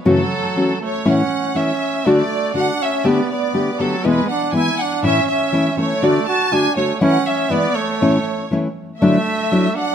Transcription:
X:1
M:2/4
L:1/8
Q:1/4=121
K:F#m
V:1 name="Violin section"
A3 c | [K:A] f2 e2 | d2 f e | d d2 A |
B f g f | e e2 c | d a g c | f e d c- |
c2 z2 | [K:D] e3 f |]
V:2 name="Trumpet"
F,3 A, | [K:A] C2 C2 | A,2 D C | B, B,2 F, |
G, D E D | C C2 A, | A, F D A, | C C B, A,- |
A,2 z2 | [K:D] A,3 D |]
V:3 name="Nylon-string guitar"
[F,,C,E,A,CF] z [E,A,CF] z | [K:A] [A,,E,A,CE] z [E,A,CE] z | [D,A,DF] z [D,A,DF] z | [D,A,B,=G] z [D,A,B,G] [D,A,B,G] |
[E,,B,,E,G,B,E] z [E,G,B,E] z | [A,,E,A,CE] z [E,A,CE] [E,A,CE] | [D,A,DF] z [D,A,DF] [D,A,DF] | [E,A,CE] z [E,G,B,E] z |
[A,,E,A,CE] z [E,A,CE] z | [K:D] [D,F,A,DE] z [F,A,DE] z |]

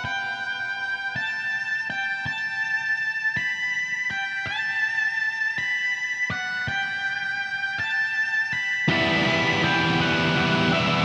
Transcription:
X:1
M:6/8
L:1/8
Q:3/8=54
K:Em
V:1 name="Lead electric guitar"
g3 a2 g | a3 b2 g | a3 b2 f | g3 a2 b |
b2 g f2 e |]
V:2 name="Distorted electric guitar"
z6 | z6 | z6 | z6 |
[E,G,B,E] [G,B,E] [E,G,B,E] [G,B,E] [E,G,B,E] [G,B,E] |]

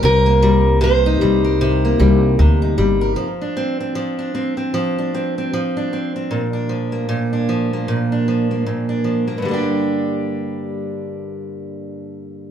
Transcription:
X:1
M:4/4
L:1/16
Q:"Swing 16ths" 1/4=76
K:Gm
V:1 name="Steel-string acoustic guitar"
B4 c8 z4 | z16 | z16 | z16 |]
V:2 name="Steel-string acoustic guitar"
[C,B] B, G,2 C, E G, B C, B, G,2 C, E G, B | F, D C C F, D C C F, D C C F, D C C | B,, D F, B, B,, D F, B, B,, D F, B, B,, D F, B, | [G,,D,G,B,DG]16 |]
V:3 name="Upright bass" clef=bass
C,,6 C,,4 C,,2 D,,2 G,,,2 | z16 | z16 | z16 |]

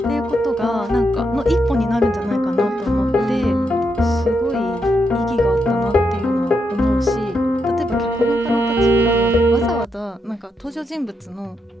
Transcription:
X:1
M:7/8
L:1/8
Q:1/4=106
K:Ebmix
V:1 name="Felt piano"
B, B B, G B, B B, | A C A C A C F | B, B B, G B, B B, | A C A C A C F |
B, B B, G B, B B, |]
V:2 name="Viola"
z6 z | z6 z | z6 z | z6 z |
B,6- B, |]
V:3 name="Upright bass" clef=bass
E,, z2 B,,,2 C,,2 | F,, z2 C,,2 F,,2 | E,, z2 B,,,2 C,,2 | F,, z2 C,,2 F,,2 |
E,, z2 B,,,2 E,,2 |]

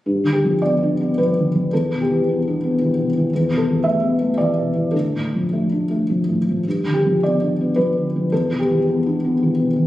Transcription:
X:1
M:3/4
L:1/8
Q:1/4=110
K:Gmix
V:1 name="Felt piano"
z G d2 B2 | A G4 z | z A e2 d2 | A4- A z |
z G d2 B2 | A G4 z |]
V:2 name="Felt piano" clef=bass
(3G,, D, F, (3B, D B, (3F, D, F, | (3E,, B,, E, (3B, D B, (3E, B,, E, | (3E,, B,, E, (3A, B, A, (3E, B,, E, | (3D,, A,, F, (3A, D A, (3F, A,, F, |
(3G,, D, F, (3B, D B, (3F, D, F, | (3E,, B,, E, (3B, D B, (3E, B,, E, |]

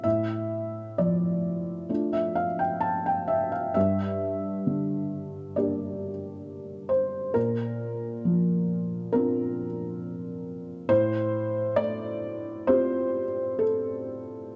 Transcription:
X:1
M:4/4
L:1/16
Q:1/4=67
K:Dm
V:1 name="Felt piano"
e4 d4- d e f g a g e f | e8 d6 c2 | B8 B8 | c4 d4 c4 A4 |]
V:2 name="Felt piano"
A,,4 F,4 [A,DF]8 | G,,4 D,4 [B,DG]8 | B,,4 F,4 [CDF]8 | A,,4 A,4 [CFG]8 |]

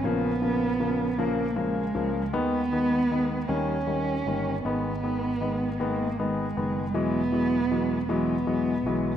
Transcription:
X:1
M:6/8
L:1/8
Q:3/8=52
K:G#m
V:1 name="Cello"
B,3 A, G,2 | B,3 C3 | B,3 A, G,2 | B,3 B,3 |]
V:2 name="Grand piano" clef=bass
[C,^E,A,] [C,E,A,] [C,E,A,] [C,E,A,] [C,E,A,] [C,E,A,] | [D,G,B,] [D,G,B,] [D,G,B,] [D,=G,A,] [D,G,A,] [D,G,A,] | [D,G,B,] [D,G,B,] [D,G,B,] [D,G,B,] [D,G,B,] [D,G,B,] | [E,F,G,] [E,F,G,] [E,F,G,] [E,F,G,] [E,F,G,] [E,F,G,] |]
V:3 name="Fretless electric bass" clef=bass
A,,,4- A,,, C,, | D,,3 D,,2 =G,,, | G,,,4- G,,, F,,, | E,,,4- E,,, B,,, |]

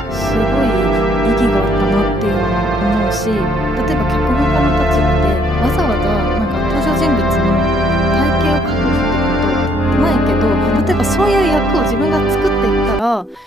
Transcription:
X:1
M:3/4
L:1/8
Q:1/4=56
K:C
V:1 name="Pipe organ"
e3 d c2 | A2 e2 d2 | c2 g2 f2 | _A2 e2 d2 |]
V:2 name="Pipe organ" clef=bass
[G,,,G,,E,_B,G]4 [A,,,A,,F,A,F]2 | [D,,,D,,F,A,F]4 [D,,,D,,F,B,F]2 | [E,,,E,,G,CE]4 [F,,,F,,A,CD]2 | [F,,,F,,_A,CD]2 [G,,,G,,G,CG]2 [G,,,G,,G,B,G]2 |]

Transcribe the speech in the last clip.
すごい意義があったなっていうのは思うし例えば脚本家の立場でわざわざなんか登場人物の体型を描くってことはないけどうん。例えばそういう役を自分が作っていったら、